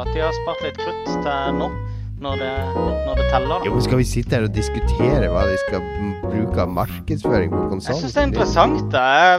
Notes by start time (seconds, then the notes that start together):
0.04 A#1 A4
0.22 A#4
0.49 C5, muted upright bass stroke
0.60 F1 C5
0.78 A4
1.06 F3 B3 C#4 D4 G#4 B4
1.15 C#2
1.45 F3 B3 C#4 D4 G#4
1.72 G#1
2.17 C#2
2.28 F#2 G#4
2.38 F2
2.47 C#2
2.56 F2
2.61 A#4
2.75 F3 A#3 D#4 G#4 B4
2.85 C#2 D#5
3.13 B1 C#5
3.42 A#1 A#4
3.59 muted upright bass stroke
3.70 G#1 D#3 G#3 C#4 F#4 A#4
3.98 F#1
4.26 G#1
4.54 C#2 G#4
4.82 B1 A#4
4.99 D#3 G#3 C#4 F#4 A#4
5.11 A#1 D#5
5.39 D#2 C#5
5.56 muted upright bass stroke
5.67 C#2 G#4
5.95 F2
6.23 F#2 F#3 B3 F4 A#4 C#5
6.51 F2
6.60 C#2
6.70 A#1
6.79 F#2
6.89 F2
6.98 C#2
7.08 G#2
7.24 D#3 G#3 C#4 F#4 A#4, muted upright bass stroke
7.35 F#2
7.51 D#3 G#3 C#4 F#4 G#4
7.63 D#2
7.91 C#2
8.19 B1
8.36 D#3 G#3 C#4 F#4 A#4
8.47 A#1
8.64 D#3 G#3 C#4 F#4 A#4
8.75 G#1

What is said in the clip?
At de har spart litt krutt til nå, når det, når det teller. Jo, men Skal vi sitte her og diskutere hva de skal bruke av markedsføring på Jeg konsollen? syns det er interessant. da.